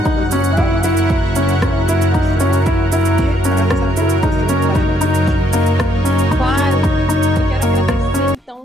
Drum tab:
SH |x-xxx-xxx-xxx-xx|x-xxx-xxx-xxx-xx|x-xxx-xxx-xxx-xx|x-xxx-xxx-xxx-xx|
SD |------------r---|------------r---|------------r---|------------r---|
BD |o---o---o---o---|o---o---o---o---|o---o---o---o---|o---o---o---o---|